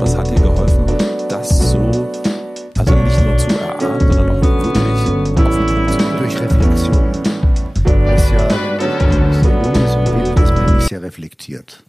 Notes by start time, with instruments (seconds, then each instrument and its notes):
0.04 upright bass E1, upright piano F#3 A3 B3 D4, closed hi-hat
0.25 closed hi-hat
0.36 upright bass E1, upright piano F#3 A3 B3 D4, kick, closed hi-hat
0.56 closed hi-hat
0.68 kick, closed hi-hat
0.87 upright piano F#3 A3 B3 D4, closed hi-hat
0.99 snare, closed hi-hat, tambourine
1.19 closed hi-hat
1.30 closed hi-hat
1.50 upright bass E1, kick, closed hi-hat
1.60 upright bass B1, upright piano F#3 A3 B3 D4, closed hi-hat
1.93 closed hi-hat
2.14 closed hi-hat
2.24 snare, closed hi-hat, tambourine
2.56 closed hi-hat
2.75 upright bass A1, closed hi-hat
2.87 upright bass B1, upright piano D3 F#3 A3 C#5, tenor saxophone D4, kick, closed hi-hat
3.18 kick, closed hi-hat
3.38 closed hi-hat
3.49 snare, closed hi-hat, tambourine
3.80 upright piano D3 F#3 A3 C#4, tenor saxophone C#4, closed hi-hat
4.00 upright bass B1, kick, closed hi-hat
4.10 upright bass F#1, kick, closed hi-hat
4.41 upright piano D3 F#3 A3 C#4, tenor saxophone B3, kick, closed hi-hat
4.64 closed hi-hat
4.74 upright bass A1, upright piano D3 F#3 A3 C#4, snare, closed hi-hat, tambourine
5.05 upright bass G1, upright piano D3 F#3 A3 C#4, closed hi-hat
5.25 closed hi-hat
5.36 upright bass A1, upright piano A2 E3 G3 B3 C#4, tenor saxophone E4, kick, closed hi-hat
5.57 snare
5.68 closed hi-hat
5.87 upright piano A2 E3 G3 B3 C#4, closed hi-hat
5.99 snare, closed hi-hat, tambourine
6.30 tenor saxophone C#4, closed hi-hat
6.50 upright bass A1, kick, closed hi-hat
6.60 upright bass E2, upright piano A2 E3 G3 B3 C#4, kick, closed hi-hat
6.92 kick, closed hi-hat
7.14 closed hi-hat
7.25 snare, closed hi-hat, tambourine
7.43 kick
7.56 closed hi-hat
7.75 upright bass F#1, closed hi-hat
7.85 upright bass G1, upright piano F#3 A3 B3 D4, tenor saxophone D4, kick, closed hi-hat
8.06 trumpet section B3 G4 D5
8.17 trumpet section G3 F#4 B4, kick, closed hi-hat
8.39 closed hi-hat
8.48 trumpet section G3 F#4 B4, snare, closed hi-hat, tambourine
8.79 upright piano D3 F#3 A3 B3, trumpet section F#3 B3 A4, tenor saxophone C#4, closed hi-hat
9.00 upright bass G1, kick, closed hi-hat
9.10 upright bass D2, kick, closed hi-hat
9.42 upright piano F#3 A3 B3 D4, tenor saxophone B3, kick, closed hi-hat
9.64 closed hi-hat
9.73 upright bass B1, upright piano F#3 A3 B3 D4, snare, closed hi-hat, tambourine
10.05 upright bass E1, upright piano F#3 A3 B3 D4, closed hi-hat
10.25 closed hi-hat
10.36 upright bass E1, upright piano F#3 A3 B3 D4, tenor saxophone E4, kick, closed hi-hat
10.56 closed hi-hat
10.68 kick, closed hi-hat